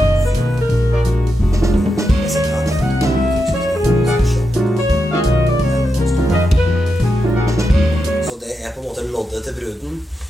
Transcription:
Already playing: D#5
0.00 F#1 B2 D#3 A#3 C#4, kick
0.26 B4
0.33 B1 B2 D#3 A#3 C#4, closed hi-hat
0.57 A#4, open hi-hat
0.69 A#1 A#2 G#3 D4 F#4, kick, open hi-hat
0.92 F#4 G#4 A#4 D5
1.04 A#2 G#3 D4 F#4, closed hi-hat
1.27 open hi-hat
1.39 F1 A#2 G#3 D4 F#4
1.52 snare
1.61 F#3 G#3 D4 F4, snare
1.73 E2 A#2 G#3 D4 F#4, high tom
1.86 high tom
1.97 B4, snare
2.09 D#2 D#3 A#3 C#4 F#4 C#5, kick, crash
2.35 C#5
2.43 D#3 A#3 C#4 F#4, closed hi-hat
2.66 snare, open hi-hat
2.71 D#5
2.78 C2 C3 A#3 E4 G#4 F#5, kick, open hi-hat
3.01 D3 G3 C4 E4, snare, ride
3.05 E5
3.15 C3 A#3 E4 G#4
3.36 E2, open hi-hat
3.48 F2 F3 B3 D#4 G#4, kick, open hi-hat
3.54 C#5
3.76 G#4
3.83 B1 D#3 F3 G#3 B3 C#4 D#4 F4, closed hi-hat
3.87 G#4
4.06 G#4 A#4 D5 F#5, open hi-hat
4.19 A#1 A#2 G#3 D4 F#4, kick, open hi-hat
4.54 A#2 F#3 G#3 D4 F4 F#4, closed hi-hat
4.76 C#5, open hi-hat
4.89 D#2 D#3 G#3 C#4 F#4, kick, open hi-hat
5.11 D#3 G#3 C#4 F4 F#4 G#4 C#5 D#5 F5
5.23 B1 D#3 G#3 C#4 F#4, closed hi-hat
5.46 D5, open hi-hat
5.59 C2 C3 E3 A#3 C#4 C#5, kick, open hi-hat
5.85 C5
5.94 C3 E3 A#3 C#4, closed hi-hat
6.00 A#4
6.16 D#3 G#3 C#4 F4, open hi-hat
6.29 F2 F3 B3 D#4 G#4 B4 D#5 F5, kick, open hi-hat
6.34 D#5
6.51 kick, ride
6.58 B4
6.66 F3 B3 D#4 G#4
6.86 open hi-hat
7.00 A#1 A#2 G#3 D4 F#4, kick, open hi-hat
7.04 G#4
7.24 F#3 G#3 D4 F4 A#4
7.35 A#2 G#3 D4 F#4 G#4 A#4 D5 F#5
7.47 snare
7.58 B4, snare
7.69 D#2 D#3 G#3 C#4 F#4 C#5, kick, crash
7.95 C#5
8.04 D#3 G#3 C#4 F#4 C#5, closed hi-hat

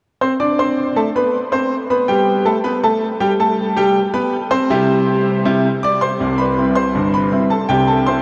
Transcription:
0.21 C4 C5 C6
0.40 D4 D5 D6
0.59 C4 C5 C6
0.96 A3 A4 A5
1.16 B3 B4 B5
1.52 C4 C5 C6
1.90 B3 B4 B5
2.08 G3 G4 G5
2.45 A3 A4 A5
2.64 B3 B4 B5
2.83 A3 A4 A5
3.20 G3 G4 G5
3.40 A3 A4 A5
3.76 G3 G4 G5
4.14 B3 B4 B5
4.51 C4 C5 C6
4.70 C3 G3 E4 G4
5.45 C3 G3 E4 G4
5.83 D5 D6
6.01 C5 C6
6.20 C2 C3
6.38 B4 B5
6.58 G3 C4 E4
6.75 C5 C6
6.95 G1 G2
7.14 B4 B5
7.31 G3 C4 E4
7.50 A4 A5
7.69 C2 C3 G4 G5
7.88 A4 A5
8.07 G3 C4 E4 C5 C6

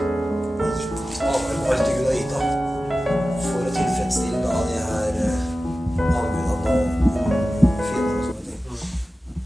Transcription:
Already playing: E2 G#3 G#4 A4 B4
0.00 C#4
0.30 G#3
0.59 A1 A4
0.91 E3
1.20 C#4 E5
1.53 E3
1.65 D#5
1.77 A1 C#5
2.12 C#3
2.40 C#4 F#5
2.75 C#3
2.90 E5
3.06 A#1 C#5
3.44 C#4 G4
3.76 B1 F#5
4.15 B3 A4
4.33 D#5
4.51 E2 E5
4.90 E3
5.27 B3
5.65 E3
5.98 E2 B4
6.34 E3
6.66 B3 E5
7.01 E3
7.16 D#5
7.26 G#2
7.31 C#5
7.63 E3
7.79 B4
7.94 B3 G#4
8.29 E3

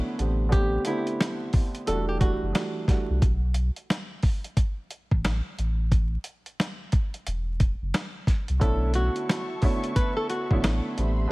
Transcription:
Already playing: D3 A3 B3 C#4 E4
0.18 A1 D3 A3 B3 C4 G4, closed hi-hat
0.49 D3 A3 B3 C4 G4, kick, closed hi-hat
0.85 D3 A3 B3 C4 E4 G4, closed hi-hat
1.07 closed hi-hat
1.21 snare, closed hi-hat
1.53 kick, open hi-hat
1.75 closed hi-hat
1.86 E1 E3 G3 A3 D4 F#4 A4, closed hi-hat
2.09 G4
2.19 E3 G3 A3 D4 F#4, kick, closed hi-hat
2.42 F#1
2.53 E3 G3 A3 D4 F#4, snare, closed hi-hat
2.88 E3 G3 A3 D4 F#4, kick, snare, closed hi-hat
3.10 C2
3.22 B1, kick, closed hi-hat
3.54 closed hi-hat
3.76 closed hi-hat
3.90 snare, closed hi-hat
4.23 kick, open hi-hat
4.44 closed hi-hat
4.57 kick, closed hi-hat
4.91 closed hi-hat
5.11 A1, kick
5.25 snare, closed hi-hat
5.58 A1, closed hi-hat
5.92 kick, closed hi-hat
6.24 closed hi-hat
6.46 closed hi-hat
6.60 snare, closed hi-hat
6.92 kick, closed hi-hat
7.14 closed hi-hat
7.27 E1, closed hi-hat
7.60 kick, closed hi-hat
7.82 F#1
7.94 snare, closed hi-hat
8.27 kick, snare, closed hi-hat
8.48 C2, closed hi-hat
8.60 B1 D3 A3 B3 C#4 E4 A4 E5 A5 C#6, kick, closed hi-hat
8.94 F#4, closed hi-hat
9.16 closed hi-hat
9.29 snare, closed hi-hat
9.61 D3 A3 B3 C#4 E4, kick, open hi-hat
9.84 closed hi-hat
9.96 B4, kick, closed hi-hat
10.17 A4
10.30 F#4, closed hi-hat
10.50 A1 D3 A3 B3 C#4 E4, kick
10.64 snare, closed hi-hat
10.96 A1 D3 G3 A3 B3 C4 G4 B5 C6, closed hi-hat
11.27 D3 A3

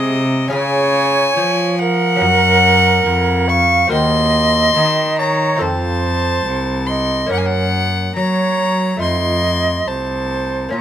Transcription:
Already playing: C3 G#3 C4 D#4 G#4 D#5
0.48 C#4 F4 G#4 G#5
0.52 C#3 C#5
1.37 F3
1.79 A#4 F#5
2.16 C#4 F#4 A#4
2.21 F#2
3.05 F2
3.48 F5 C#6
3.87 D#2 C4 F#4 A#4 D#5
3.91 D#2 C6
4.76 D#3
5.19 C#5 A#5
5.56 C4 F4 A4
5.60 F2 C5 A5
6.45 C2
6.86 D#5 C6
7.26 A#3 C#4 A#4
7.31 F#2 A#4 F#5
7.38 G#5
7.45 F#5
8.15 F#3 C#5 A#5
8.97 F2 A3 D#4 F4
9.01 F2 D#5 C6
9.87 C2 C5 A5
10.69 A#3 C#4 F4
10.74 A#2 C#5 A#5

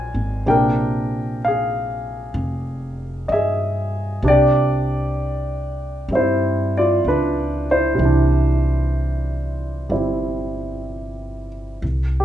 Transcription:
Already playing: A#1 D#3 G3 G#3 A#3 A#4 C5 G5 G#5
0.14 G#1
0.46 A#1 C3 A#3 D4 G#4 A#4 G5
1.45 G#4 F5
2.34 F1
3.28 G2 D#5 E5
3.33 G#4
4.22 C2 C3 D4
4.28 G4 D5
6.08 G2 G3 C4
6.13 E4 C5 E5
6.77 F4 D5
7.04 C#2 D4 B4
7.71 E4 C5
7.95 C3 E3
7.99 C2
8.05 D4
9.89 G1 G3 C4 E4
11.82 C2
12.20 G4

